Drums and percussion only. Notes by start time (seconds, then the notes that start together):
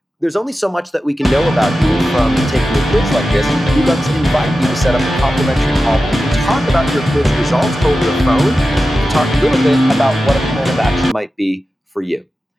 1.25 kick, snare, tambourine, crash
1.46 tambourine
1.62 snare, tambourine, crash
1.81 kick, tambourine
1.99 snare, tambourine, crash
2.18 kick, tambourine
2.37 snare, tambourine, crash
2.55 kick, tambourine
2.74 kick, snare, tambourine, crash
2.93 kick, tambourine
3.12 snare, tambourine, crash
3.31 kick, tambourine
3.49 snare, tambourine, crash
3.69 kick, tambourine
3.86 snare, tambourine, crash
4.06 tambourine
4.24 kick, snare, tambourine, crash
4.44 tambourine
4.62 snare, tambourine, crash
4.81 kick, tambourine
4.99 snare, tambourine, crash
5.19 kick, tambourine
5.37 snare, tambourine, crash
5.56 kick, tambourine
5.75 kick, snare, tambourine, crash
5.94 kick, tambourine
6.13 snare, tambourine, crash
6.31 kick, tambourine
6.51 snare, crash
6.70 kick, tambourine
6.87 snare, tambourine, crash
7.06 tambourine
7.25 kick, snare, tambourine, crash
7.45 tambourine
7.62 snare, tambourine, crash
7.82 kick, tambourine
8.01 snare, tambourine, crash
8.19 kick, tambourine
8.38 snare, tambourine, crash
8.58 kick, tambourine
8.77 kick, snare, tambourine, crash
8.96 kick, tambourine
9.14 snare, tambourine, crash
9.34 kick, tambourine
9.53 snare, tambourine, crash
9.73 tambourine
9.90 snare, tambourine, crash
10.11 tambourine
10.29 kick, snare, tambourine, crash
10.48 tambourine
10.65 snare, tambourine, crash
10.85 kick, tambourine
11.04 snare, tambourine, crash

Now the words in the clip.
there's only so much that we can know about you from taking a quiz like this. We'd love to invite you to set up a complimentary call where we can talk about your quiz results over the phone and talk a little bit about what a plan of action might be for you.